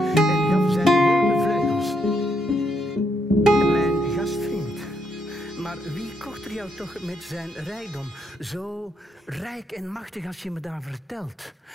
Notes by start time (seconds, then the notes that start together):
Already playing: G#2 D#3 F#3 C4 F#4
0.14 D#3 G#4
0.49 F#3
0.84 C#3 F4
1.22 G#3
1.62 C#4
2.03 G#3
2.49 C#4
2.96 G#3
3.30 C#2
3.37 G#2
3.43 F3 G#4
3.49 G#3
3.55 C#4
3.62 F4